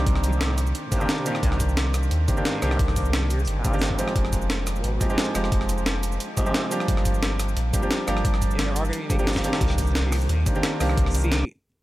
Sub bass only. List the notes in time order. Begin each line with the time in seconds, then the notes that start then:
0.07 C2
1.43 C2
2.11 D#2
2.62 C2
2.79 C2
3.48 G1
3.65 G1
4.16 F1
4.84 G#1
5.35 F1
5.52 F1
6.88 G1
7.57 A#1
8.08 G1
8.25 G1
9.10 G1
9.61 C2
10.29 D#2
10.80 C2
10.97 C2